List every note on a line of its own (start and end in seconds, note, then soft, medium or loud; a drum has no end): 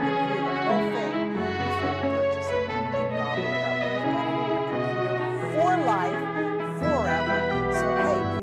0.00 1.38 C#3 medium
0.00 0.69 C#4 medium
0.00 0.55 C#4 medium
0.00 0.46 E4 soft
0.00 0.67 G#4 soft
0.00 0.45 G#4 medium
0.24 1.38 G#3 soft
0.45 1.80 E4 soft
0.45 0.68 F#4 medium
0.45 0.63 E5 medium
0.68 1.35 G#3 medium
0.68 1.23 G#3 medium
0.68 0.91 E4 medium
0.68 1.12 G#4 soft
0.91 1.13 D#4 medium
0.91 2.24 C#5 soft
1.13 1.21 E4 medium
1.13 1.38 G#4 soft
1.13 1.31 E5 medium
1.35 2.71 F#2 medium
1.35 1.89 F#3 medium
1.35 1.44 A3 medium
1.35 2.02 F#4 medium
1.58 2.71 C#3 soft
1.58 1.67 B3 medium
1.81 1.89 C#4 medium
1.81 2.72 E4 soft
1.81 1.97 E5 medium
2.03 3.35 A3 medium
2.03 2.56 C#4 medium
2.03 2.47 A4 soft
2.03 2.47 C#5 medium
2.25 2.72 C#5 soft
2.48 4.07 A4 soft
2.48 2.70 B4 medium
2.48 2.64 E5 medium
2.69 4.07 B2 medium
2.69 3.23 B3 medium
2.69 2.77 A4 medium
2.92 4.07 F#3 soft
2.92 3.00 C#5 medium
3.14 4.07 D#4 soft
3.14 3.36 D#5 medium
3.14 3.32 D#5 soft
3.36 3.91 F#3 medium
3.36 4.03 B3 medium
3.36 3.81 F#4 soft
3.36 3.82 E5 medium
3.60 4.07 B4 soft
3.82 4.06 F#4 soft
3.82 4.05 D#5 medium
3.82 3.99 D#5 soft
4.04 4.75 C#3 soft
4.04 4.59 C#4 medium
4.04 4.72 E4 medium
4.04 4.71 G#4 medium
4.27 4.75 C#4 soft
4.50 4.75 E4 soft
4.50 4.75 G#4 soft
4.50 4.68 E5 soft
4.72 5.44 B2 soft
4.72 5.29 B3 soft
4.72 5.42 F#4 soft
4.72 5.19 D#5 medium
4.96 5.45 A3 soft
5.19 5.28 D#4 soft
5.19 6.12 B4 soft
5.19 5.38 A5 soft
5.42 6.65 E3 soft
5.42 5.99 E3 soft
5.42 6.12 E4 soft
5.42 6.46 G#4 soft
5.66 6.85 G#3 soft
5.90 6.74 E4 soft
5.90 6.08 G#5 soft
6.13 6.21 C#4 soft
6.13 6.59 B4 soft
6.36 6.44 D#4 soft
6.36 6.85 G#4 soft
6.59 6.68 E4 soft
6.59 6.78 B4 soft
6.59 6.77 G#5 soft
6.66 8.13 E3 soft
6.70 8.05 G3 soft
6.75 8.10 E4 soft
6.79 7.37 E1 medium
6.79 7.37 E2 medium
6.79 8.40 G3 soft
6.79 8.40 B3 soft
6.79 8.14 B4 soft
6.79 7.04 E5 medium
6.83 6.94 E4 medium
6.83 triangle soft
7.06 7.15 E4 soft
7.06 7.53 B4 medium
7.06 7.14 G5 soft
7.06 7.51 B5 medium
7.28 7.46 G3 soft
7.28 7.46 E4 soft
7.28 7.37 E4 soft
7.28 7.46 E5 soft
7.28 7.36 G5 soft
7.28 7.46 B5 soft
7.50 8.05 B1 medium
7.50 8.05 B2 soft
7.50 7.75 G4 medium
7.50 7.58 G5 medium
7.73 7.83 E4 soft
7.73 8.21 F#4 medium
7.73 8.18 F#5 soft
7.73 7.81 G5 soft
7.96 8.14 G3 soft
7.96 8.14 E4 soft
7.96 8.06 E4 soft
7.96 8.14 E5 soft
7.96 8.04 G5 soft
7.96 8.14 B5 soft
8.02 8.40 G2 soft
8.06 8.40 G3 soft
8.11 8.40 E4 soft
8.15 8.40 G2 medium
8.15 8.40 E4 medium
8.15 8.40 B4 soft
8.15 8.40 E5 soft
8.20 8.40 G1 medium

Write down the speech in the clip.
can view the whole thing before you purchase it and, and gobble it up. And you've got it in your computer for life, forever. So hey, you